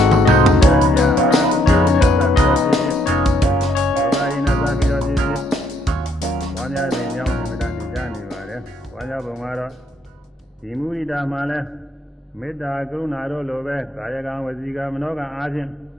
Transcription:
Already playing: G#1 G#3 C4 D#4 F#4 A4 F#5
0.12 muted clean electric guitar stroke, high tom, tambourine
0.25 C2 A3 D#4 D#5, mid tom, tambourine
0.30 F#4 C5
0.46 muted clean electric guitar stroke, floor tom, tambourine
0.61 C#2 F3 G#3 B3 C#4 D#4 F4 B4 C#5, kick, closed hi-hat
0.81 closed hi-hat
0.96 B3 B4, muted clean electric guitar stroke, closed hi-hat, tambourine
1.17 G#3 D#4 F4 C#5, muted fingered electric bass stroke, closed hi-hat
1.31 G#3 D#4 F4 D#5, snare, tambourine
1.35 B4
1.51 muted clean electric guitar stroke, closed hi-hat
1.66 F2 F3 G#3 B3 C#4 D#4 C#5, kick, closed hi-hat, tambourine
1.70 F4 B4
1.87 muted clean electric guitar stroke, closed hi-hat, tambourine
1.94 C#5
2.01 F2 B3 B4, muted clean electric guitar stroke, kick, closed hi-hat, tambourine
2.21 muted clean electric guitar stroke, closed hi-hat
2.36 C#2 G#3 D#4 F4 B4 D#5, kick, closed hi-hat, tambourine
2.56 muted clean electric guitar stroke, closed hi-hat, tambourine
2.73 muted clean electric guitar stroke, snare, tambourine
2.90 closed hi-hat, tambourine
3.06 F1 G#3 C#4 D#4 F4 C#5, closed hi-hat, tambourine
3.25 muted clean electric guitar stroke, kick, closed hi-hat, tambourine
3.42 F#1 G#3 C#4 F4 A#4, kick, closed hi-hat
3.61 snare, closed hi-hat
3.69 D#5
3.75 C#4 C#5, muted clean electric guitar stroke, closed hi-hat, tambourine
3.96 G#3 C#4 F4 C#5, muted fingered electric bass stroke, closed hi-hat
4.12 G#3 C#4 F4 A#4, snare, tambourine
4.30 muted clean electric guitar stroke, closed hi-hat
4.46 A#1 G#3 A#3 C#4 F4 A#4, kick, closed hi-hat, tambourine
4.66 muted clean electric guitar stroke, closed hi-hat, tambourine
4.81 A#1, muted clean electric guitar stroke, kick, closed hi-hat, tambourine
5.01 muted clean electric guitar stroke, closed hi-hat
5.16 G#1 G#3 C#4 F4 A#4, kick, closed hi-hat, tambourine
5.36 muted clean electric guitar stroke, closed hi-hat, tambourine
5.51 muted clean electric guitar stroke, snare, tambourine
5.69 closed hi-hat, tambourine
5.87 D#2 F#3 C#4 F4 C#5, kick, closed hi-hat, tambourine
6.06 muted clean electric guitar stroke, closed hi-hat
6.21 F#3 C#4 F4 A#4, closed hi-hat
6.40 snare, closed hi-hat
6.56 muted clean electric guitar stroke, closed hi-hat, tambourine
6.76 F#3 C#4 F4 C#5, muted fingered electric bass stroke, closed hi-hat
6.91 F#3 C#4 D#4 F4 A#4 D#5, snare, tambourine
7.10 muted clean electric guitar stroke, closed hi-hat
7.25 A#1 F#3 C#4 F4 C#5, kick, closed hi-hat, tambourine
7.29 A#4
7.45 muted clean electric guitar stroke, closed hi-hat, tambourine
7.61 D#2 F4 F5, muted clean electric guitar stroke, kick, closed hi-hat, tambourine
7.80 muted clean electric guitar stroke, closed hi-hat
7.96 D#2 F#3 C#4 F4 A#4, kick, closed hi-hat, tambourine
8.14 muted clean electric guitar stroke, closed hi-hat
8.30 F#4 F#5, muted clean electric guitar stroke, snare, tambourine
8.49 closed hi-hat, tambourine
8.65 F#1 F#3 C#4 F4 C#5, open hi-hat, tambourine
8.84 muted clean electric guitar stroke, kick, closed hi-hat, tambourine
9.00 G#1 G#3 C4 F#4 G#4 B4 G#5, kick, closed hi-hat
9.19 snare, closed hi-hat
9.27 F5
9.34 F#3 C4 E4 F#4 F#5, muted clean electric guitar stroke, closed hi-hat, tambourine
9.55 G#3 C4 F#4 C5, muted fingered electric bass stroke, closed hi-hat
9.69 G#3 C4 F#4 B4, muted fingered electric bass stroke, snare, tambourine
9.88 E2, muted clean electric guitar stroke, closed hi-hat
10.05 G#3 C4 F#4 B4, kick, closed hi-hat, tambourine
10.24 muted clean electric guitar stroke, closed hi-hat
10.39 G#2, muted clean electric guitar stroke, kick, closed hi-hat, tambourine
10.58 muted clean electric guitar stroke, closed hi-hat
10.75 G#2 G#3 C4 F#4 B4, kick, closed hi-hat, tambourine
10.94 muted clean electric guitar stroke, closed hi-hat
11.09 G#1 A3 C4 F#4, muted clean electric guitar stroke, snare, tambourine
11.29 tambourine
11.44 F#1 A3 D#4 F#4 D#5, snare, tambourine
11.63 muted clean electric guitar stroke, snare

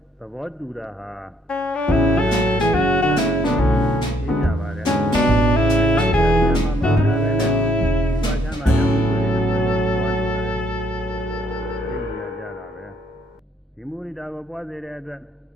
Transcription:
1.50 C#4
1.75 D4
1.88 A1 C#3 E3 F#3 B3 C#4, brush sweep, kick
1.92 E4
2.18 F#3 A4
2.31 snare, hi-hat pedal
2.59 E3 G#4, snare
2.73 F#1 C#3 F#4, brush sweep, kick
3.02 D3 F#4
3.16 C#3 E4, snare, hi-hat pedal
3.44 B2 D3 F#3 A3 B3 D4, snare
3.58 B1 A2 C#4, brush sweep, kick
4.01 snare, hi-hat pedal
4.28 D3 F#3 G#3 B3, muted upright bass stroke
4.43 E2, brush sweep, kick
4.85 G#2 D3 F#3 G#3 B3 C#4, snare, hi-hat pedal
5.12 B2 D4, muted upright bass stroke, snare, ride
5.27 A1, brush sweep
5.56 C#3 E4
5.69 snare, hi-hat pedal
5.98 F#3 A4, snare
6.13 E1 E3 G#4, brush sweep, kick
6.41 E3 F#3 B3 C#4
6.54 snare, hi-hat pedal
6.82 G#1 D3 E3 F#3 B3 E4 F#4
6.97 A1 C#3 E4, brush sweep, kick
7.39 E3 F#3 B3 C#4, snare, hi-hat pedal
7.81 E1, brush sweep, kick
8.23 snare, hi-hat pedal
8.51 muted upright bass stroke, snare
8.65 A1 A2 E3 F#3 B3 C#4 A4, kick, crash
8.94 cymbal swell

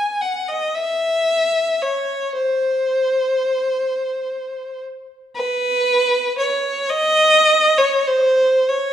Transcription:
Already playing: G#5
0.21 F#5
0.48 D#5
0.75 E5
1.82 C#5
2.35 C5
5.35 B4
6.38 C#5
6.90 D#5
7.78 C#5
8.07 C5
8.69 C#5

